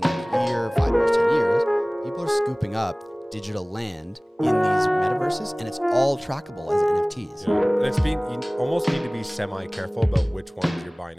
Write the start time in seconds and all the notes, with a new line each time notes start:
0.02 C#5 A#5, snare, closed hi-hat
0.33 C5 G#5
0.47 closed hi-hat
0.76 G#4 F5, kick
0.86 A#3 F4
0.93 G#4 A#4 C5
1.00 C#5
1.66 G#4
2.26 G#4
4.39 D#3 D#4
4.46 F#4 F5
4.53 C#5
5.20 F4
5.80 F4
6.69 G#4
7.47 G#3 D#4
7.54 F#4 A#4
7.61 B4
7.97 kick, closed hi-hat
8.42 closed hi-hat
8.84 snare, closed hi-hat
9.29 closed hi-hat
9.73 closed hi-hat
10.02 kick
10.16 kick, closed hi-hat
10.62 snare, closed hi-hat